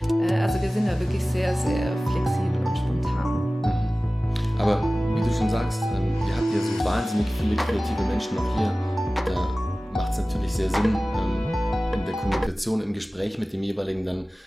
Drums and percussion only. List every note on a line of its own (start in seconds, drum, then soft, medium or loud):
0.04 closed hi-hat medium
0.09 closed hi-hat medium
0.29 closed hi-hat medium
6.80 crash medium
7.59 clap loud
7.69 cross-stick loud
9.17 clap loud
9.27 cross-stick loud
10.75 clap loud
10.85 cross-stick loud
11.93 cross-stick medium
12.33 clap loud
12.42 cross-stick loud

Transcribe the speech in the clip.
Äh, also wir sind da wirklich sehr, sehr flexibel und spontan. Mhm. Aber wie du schon sagst, ähm, ihr habt ja so wahnsinnig viele kreative Menschen noch hier. Da macht es natürlich sehr Sinn, ähm, in der Kommunikation, im Gespräch mit dem jeweiligen dann